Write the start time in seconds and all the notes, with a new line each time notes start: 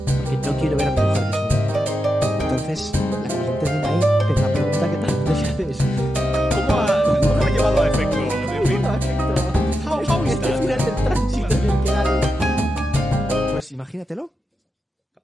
Already playing: G3 G4 B4
0.07 C2 B2 D3 G3 B3 G4, high conga, maracas
0.25 G3 B3 G4 A#4, maracas
0.43 C3 D#3 A#3 C4 D#4 G4 D#5, high conga, maracas
0.61 G3 G4 A#4, high conga
0.79 G5, high conga, maracas
0.96 G2 D#3 A#3 C4 D#4 G4 D#5, high conga, maracas
1.14 F5, muted steel-string acoustic guitar stroke, high conga, maracas
1.32 G3 G4 A#4 D#5, high conga, maracas
1.50 G#2 C3 D#3 A#3 C4 G4, high conga, maracas
1.68 D#3 A#3 C4 D#4 G4 D#5, maracas
1.75 D5
1.86 D#3 C4 D#4 G#4 C5 D#5, high conga, maracas
2.04 D5, high conga
2.22 G3 G4 G#4 D#5, high conga, maracas
2.39 D#2 D#3 G3 C4 D#4 G#4 D#5 G5, maracas
2.58 muted steel-string acoustic guitar stroke, high conga, maracas
2.75 D#2 G#3 G4 G#4, high conga
2.93 F2 D#3 G3 C4 D#4 G#4, high conga, maracas
3.11 G#3 C4 D#4 G#4 C5, maracas
3.29 C3 F3 G#3 C4 F4 G4 F5, high conga, maracas
3.47 G#3 C5, high conga
3.65 F5, high conga, maracas
3.83 G#2 F3 G#3 C4 F4 G4 C5 F5, high conga, maracas
4.01 D5, muted steel-string acoustic guitar stroke, high conga, maracas
4.19 G#3 G#4 C5, high conga
4.36 G2 C3 F3 G#3 C4 G4, high conga, maracas
4.54 D3 G#3 C4 D4 G4 B4 D5, high conga, maracas
4.72 B2 D3 G3 B3 D4 G4 D5, high conga, maracas
4.90 high conga
5.08 G3 G4 B4, high conga, maracas
5.26 D2 D3 G3 B3 D4 G4 D5, maracas
5.44 muted steel-string acoustic guitar stroke, high conga, maracas
5.61 D2 G3 G4 B4, high conga
5.79 C2 B2 D3 G3 B3 G4, high conga, maracas
5.97 G3 B3 G4 A#4, high conga, maracas
6.15 C3 D#3 A#3 C4 G4 D#5, high conga, maracas
6.33 D#4 D#5 D#6, high conga, maracas
6.51 D#3 A#3 C4 G4 F5, high conga, maracas
6.69 D2 D#3 G#3 A#3 C4 G4 G#4 D#5 G#5, high conga, low conga, maracas
6.87 D5, muted steel-string acoustic guitar stroke, high conga, maracas
7.05 D4 D5 D6, high conga, maracas
7.22 G#1 D3 G#3 C4 F4, high conga, maracas
7.40 G3 G#3 C4 F4 G4 C5 G5, high conga, maracas
7.57 C3 D#3 C4 D#4 G#4 C5 D#5, maracas
7.76 D5, high conga, maracas
7.93 D#3 G3 C4 D#4 G#4 D#5, high conga, maracas
8.11 G1 G3 C4 D#4 G#4 C5, high conga, maracas
8.29 B3 B4 B5, muted steel-string acoustic guitar stroke, high conga, maracas
8.47 F3 F4 F5, high conga, maracas
8.64 C2 G3 B3 F4, high conga, maracas
8.83 G3 B3 F4 G4 G5, maracas
9.01 C3 D#3 A#3 C4 G4, high conga, maracas
9.18 D#4 D#5 D#6, high conga, maracas
9.36 D#3 A#3 C4 G4, high conga, maracas
9.54 D2 D#3 G#3 A#3 C4 G4 G#4 G#5, high conga, low conga, maracas
9.72 muted steel-string acoustic guitar stroke, high conga, maracas
9.90 D4 D5 D6, high conga, maracas
10.07 G#1 D3 G#3 C4 F4, high conga, maracas
10.26 G3 G#3 C4 F4 G4 G5, high conga, maracas
10.43 C3 D#3 C4 D#4 G#4 C5, high conga, maracas
10.62 high conga, maracas
10.79 D#3 G3 C4 D#4 G#4 D#5, high conga, maracas
10.97 G1 G3 C4 D#4 G#4, high conga, maracas
11.15 B3 B4 B5, muted steel-string acoustic guitar stroke, high conga, maracas
11.33 F3 F4 F5, high conga, maracas
11.50 C2 G3 B3 F4, high conga, maracas
11.68 G3 B3 F4 G4 G5, high conga, maracas
11.86 C3 D#3 A#3 C4 G4 D#5, high conga, maracas
12.04 D#4 D#5 F5 D#6, high conga, maracas
12.22 D#3 A#3 C4 G4 G5, high conga, maracas
12.40 D2 D#3 G#3 A#3 C4 G4 G#4 G#5, high conga, low conga, maracas
12.58 muted steel-string acoustic guitar stroke, high conga, low conga, maracas
12.76 D4 D5 G#5 D6, high conga, maracas
12.93 G#1 D3 G#3 C4 F4 F5, high conga, maracas
13.11 G3 G#3 C4 F4 G4 G5, high conga, maracas
13.29 C3 D#3 C4 D#4 G#4 C5 D#5, maracas
13.47 high conga, maracas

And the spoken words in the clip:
porque no quiero ver a mi mujer desnuda. Y entonces la conversación termina ahí, pero la pregunta que todo el mundo se hace es, ¿Cómo ha, cómo ha llevado a efecto? En Uy, fin, bueno, efecto. How- how is este that? final del tránsito Claro, en el que da luz. Pues imagínatelo.